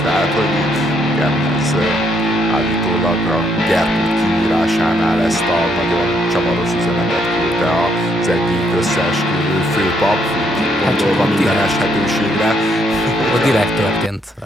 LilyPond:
\new Staff \with { instrumentName = "Distorted electric guitar" } { \time 3/4 \key bes \lydian \tempo 4 = 102 <d, a, d a c' f'>2. | <a, e a cis' e' a'>2. | <a, e a cis' e' a'>2. | <bes, f bes d' f' bes'>2. |
<bes, f bes d' f' bes'>2. | \key d \minor <d, a, d a f'>4. <d, a, d a f'>4. | <d, a, d a f'>4. <d, a, d a f'>4. | <a, e a cis' e' a'>4. <a, e a cis' e' a'>4. | }